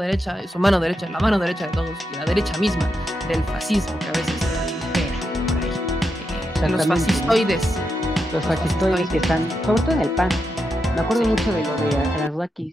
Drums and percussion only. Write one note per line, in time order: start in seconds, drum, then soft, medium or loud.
0.13 kick loud
0.13 closed hi-hat soft
0.26 closed hi-hat soft
0.40 closed hi-hat medium
0.53 closed hi-hat soft
0.66 kick loud
0.66 closed hi-hat soft
0.80 closed hi-hat soft
0.93 closed hi-hat medium
1.06 closed hi-hat medium
1.20 kick loud
1.20 closed hi-hat soft
1.33 closed hi-hat soft
1.47 closed hi-hat medium
1.60 closed hi-hat medium
1.73 kick loud
1.73 closed hi-hat soft
1.87 closed hi-hat soft
2.00 closed hi-hat medium
2.14 closed hi-hat medium
2.27 kick loud
2.27 closed hi-hat soft
2.40 closed hi-hat soft
2.54 closed hi-hat medium
2.67 closed hi-hat soft
2.81 kick loud
2.81 closed hi-hat soft
2.94 closed hi-hat soft
3.07 closed hi-hat medium
3.21 closed hi-hat soft
3.34 kick loud
3.34 closed hi-hat soft
3.47 closed hi-hat soft
3.61 closed hi-hat medium
3.74 closed hi-hat soft
3.88 closed hi-hat soft
4.01 snare soft
4.01 closed hi-hat soft
4.14 snare medium
4.14 closed hi-hat medium
4.28 snare medium
4.28 closed hi-hat soft
4.41 kick loud
4.41 closed hi-hat medium
4.41 crash medium
4.55 closed hi-hat soft
4.68 closed hi-hat medium
4.81 closed hi-hat soft
4.95 kick loud
4.95 snare loud
4.95 closed hi-hat medium
5.08 closed hi-hat soft
5.21 closed hi-hat medium
5.35 closed hi-hat soft
5.48 kick loud
5.48 closed hi-hat medium
5.62 closed hi-hat soft
5.75 closed hi-hat soft
5.89 closed hi-hat soft
6.02 kick loud
6.02 snare loud
6.02 closed hi-hat medium
6.15 closed hi-hat soft
6.29 closed hi-hat medium
6.42 closed hi-hat soft
6.56 kick loud
6.56 closed hi-hat medium
6.69 closed hi-hat soft
6.82 closed hi-hat medium
6.96 closed hi-hat soft
7.09 kick loud
7.09 snare loud
7.09 closed hi-hat medium
7.23 closed hi-hat soft
7.36 closed hi-hat medium
7.49 closed hi-hat soft
7.63 kick loud
7.63 closed hi-hat medium
7.76 closed hi-hat soft
7.90 closed hi-hat soft
8.03 closed hi-hat soft
8.16 kick loud
8.16 snare loud
8.16 closed hi-hat medium
8.30 closed hi-hat soft
8.43 closed hi-hat medium
8.57 closed hi-hat soft
8.70 kick loud
8.70 closed hi-hat medium
8.83 closed hi-hat soft
8.97 closed hi-hat medium
9.10 closed hi-hat soft
9.23 kick loud
9.23 snare loud
9.23 closed hi-hat medium
9.37 closed hi-hat soft
9.50 closed hi-hat medium
9.64 closed hi-hat soft
9.77 kick loud
9.77 closed hi-hat medium
9.90 closed hi-hat soft
10.04 closed hi-hat soft
10.17 closed hi-hat soft
10.31 kick loud
10.31 snare loud
10.31 closed hi-hat medium
10.44 closed hi-hat soft
10.57 closed hi-hat medium
10.71 closed hi-hat soft
10.84 kick loud
10.84 closed hi-hat medium
10.98 closed hi-hat soft
11.11 closed hi-hat medium
11.24 closed hi-hat soft
11.38 kick loud
11.38 snare loud
11.38 closed hi-hat medium
11.51 closed hi-hat soft
11.65 closed hi-hat medium
11.78 closed hi-hat soft
11.91 kick loud
11.91 closed hi-hat medium
12.05 closed hi-hat soft
12.18 closed hi-hat soft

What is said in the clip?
derecha, su mano derecha, la mano derecha de todos y la derecha misma del fascismo que a veces todavía impera por ahí. Eh, los fascistoides. Los, fascistoides, que están, sobre todo en el PAN. Me acuerdo mucho de lo de Alaswaki.